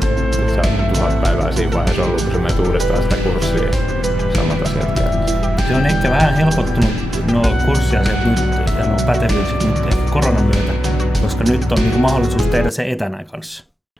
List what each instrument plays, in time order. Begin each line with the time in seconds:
Already playing: analog synth pad C3 E3 A3
0.02 analog synth bass A1, grand piano A3 C4 E4 A4, fm electric piano C5, alto saxophone C5, analog synth pad F#5, synth arpeggio sound A5, kick, closed hi-hat, cabasa
0.17 synth arpeggio sound C4, cabasa
0.33 synth arpeggio sound A3, closed hi-hat, cabasa
0.48 synth arpeggio sound A4, cabasa
0.64 synth arpeggio sound E4, alto saxophone E5, fm electric piano E5, kick, snare, closed hi-hat, cabasa
0.79 synth arpeggio sound A4
0.94 grand piano A3 C4 E4 A4, synth arpeggio sound A5, snare, open hi-hat, mid tom, cabasa
1.10 synth arpeggio sound C4, cabasa
1.25 synth arpeggio sound A3, kick, closed hi-hat, cabasa
1.41 synth arpeggio sound A4, cabasa
1.56 synth arpeggio sound E4, closed hi-hat, cabasa
1.72 synth arpeggio sound A4, cabasa
1.87 alto saxophone G4, fm electric piano G4, synth arpeggio sound A5, kick, snare, closed hi-hat, cabasa
2.03 synth arpeggio sound C4, cabasa
2.18 synth arpeggio sound A3, open hi-hat, cabasa
2.34 synth arpeggio sound A4, cabasa
2.49 analog synth bass E1, analog synth pad B2 G3 G4, grand piano G3 B3 E4 G4, synth arpeggio sound E4, alto saxophone A4, fm electric piano A4, kick, closed hi-hat, cabasa
2.65 synth arpeggio sound G4, cabasa
2.80 alto saxophone B4, fm electric piano B4, synth arpeggio sound G5, closed hi-hat, cabasa
2.96 synth arpeggio sound B3, cabasa
3.11 synth arpeggio sound G3, kick, snare, closed hi-hat, cabasa
3.27 synth arpeggio sound G4
3.42 grand piano G3 E4 G4, synth arpeggio sound E4, fm electric piano B4, alto saxophone B4, open hi-hat, mid tom, cabasa
3.57 synth arpeggio sound G4, cabasa
3.73 fm electric piano C5, alto saxophone C5, synth arpeggio sound G5, kick, closed hi-hat, cabasa
3.88 synth arpeggio sound B3, cabasa
4.04 synth arpeggio sound G3, fm electric piano B4, alto saxophone B4, closed hi-hat, cabasa
4.19 synth arpeggio sound G4, cabasa
4.35 synth arpeggio sound E4, kick, snare, closed hi-hat, cabasa
4.50 synth arpeggio sound G4, cabasa
4.66 fm electric piano E5, alto saxophone E5, synth arpeggio sound G5, open hi-hat, mid tom, cabasa
4.81 synth arpeggio sound B3, mid tom, cabasa
4.96 analog synth bass E1, grand piano G3 B3 E4 G4, synth arpeggio sound G3, fm electric piano E5, alto saxophone E5, kick, closed hi-hat, cabasa
5.12 synth arpeggio sound G4, cabasa
5.28 synth arpeggio sound E4, closed hi-hat, cabasa
5.43 synth arpeggio sound G4, cabasa
5.58 synth arpeggio sound G5, fm electric piano G5, alto saxophone G5, kick, snare, closed hi-hat, cabasa
5.74 synth arpeggio sound B3, cabasa
5.89 synth arpeggio sound G3, grand piano G3 B3 E4 G4, snare, open hi-hat, mid tom, cabasa
6.05 synth arpeggio sound G4, cabasa
6.20 synth arpeggio sound E4, kick, closed hi-hat, cabasa
6.36 synth arpeggio sound G4, cabasa
6.51 grand piano G3 B3 E4 G4, synth arpeggio sound G5, closed hi-hat, cabasa
6.67 synth arpeggio sound B3, cabasa
6.82 synth arpeggio sound G3, kick, snare, closed hi-hat, cabasa
6.98 synth arpeggio sound G4, cabasa
7.13 synth arpeggio sound E4, open hi-hat, cabasa
7.28 synth arpeggio sound G4, cabasa
7.44 analog synth bass B1, analog synth pad D3 F#3, grand piano F#3 B3 D4 F#4, alto saxophone F#5, synth arpeggio sound F#5, fm electric piano F#5, kick, closed hi-hat, cabasa
7.59 synth arpeggio sound B3, cabasa
7.75 synth arpeggio sound F#3, closed hi-hat, cabasa
7.90 synth arpeggio sound F#4, cabasa
8.06 synth arpeggio sound F#3, alto saxophone F#5, fm electric piano F#5, kick, snare, closed hi-hat, cabasa
8.21 synth arpeggio sound F#4
8.37 grand piano F#3 B3 D4 F#4, synth arpeggio sound F#5, open hi-hat, mid tom, cabasa
8.52 synth arpeggio sound B3, cabasa
8.68 synth arpeggio sound F#3, alto saxophone E5, fm electric piano E5, kick, closed hi-hat, cabasa
8.83 synth arpeggio sound F#4, cabasa
8.99 synth arpeggio sound F#3, closed hi-hat, cabasa
9.14 synth arpeggio sound F#4, cabasa
9.29 alto saxophone D5, fm electric piano D5, synth arpeggio sound F#5, kick, snare, closed hi-hat, cabasa
9.45 synth arpeggio sound B3, cabasa
9.60 synth arpeggio sound F#3, open hi-hat, mid tom, cabasa
9.76 synth arpeggio sound F#4, mid tom, cabasa
9.91 analog synth bass B1, synth arpeggio sound F#3, grand piano F#3 B3 D4 F#4, alto saxophone D5, fm electric piano D5, kick, closed hi-hat, cabasa
10.07 synth arpeggio sound F#4, cabasa
10.22 alto saxophone B4, fm electric piano B4, synth arpeggio sound F#5, closed hi-hat, cabasa
10.38 synth arpeggio sound B3, cabasa
10.53 synth arpeggio sound F#3, kick, snare, closed hi-hat, cabasa
10.69 synth arpeggio sound F#4
10.84 synth arpeggio sound F#3, grand piano F#3 B3 D4 F#4, snare, open hi-hat, mid tom, cabasa
11.00 synth arpeggio sound F#4, cabasa
11.15 synth arpeggio sound F#5, kick, closed hi-hat, cabasa
11.31 synth arpeggio sound B3, cabasa
11.46 synth arpeggio sound F#3, closed hi-hat, cabasa
11.62 synth arpeggio sound F#4, cabasa
11.77 synth arpeggio sound F#3, alto saxophone F#4, fm electric piano F#4, kick, snare, closed hi-hat, cabasa
11.92 synth arpeggio sound F#4, cabasa
12.08 synth arpeggio sound F#5, open hi-hat, cabasa
12.23 synth arpeggio sound B3, cabasa
12.39 analog synth bass E1, analog synth pad E3 G#3 G#4, synth arpeggio sound G#3, grand piano G#3 B3 E4 G#4, fm electric piano G#4, alto saxophone G#4, kick, closed hi-hat, cabasa
12.54 synth arpeggio sound G#4, cabasa